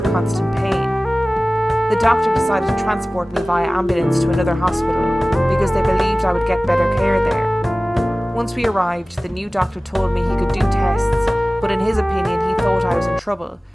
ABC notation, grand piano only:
X:1
M:4/4
L:1/8
Q:"Swing 16ths" 1/4=91
K:F
V:1 name="Grand piano"
[G,CEA]3 z4 [G,CEA] | [G,B,FA]3 z [D,E,B,DA]2 z [E,B,DA] | [F,A,DG]3 z4 [F,A,DE] | [F,B,_D=DA]3 z4 [F,B,DG] |
[F,B,DG]3 z4 [F,B,DG] |]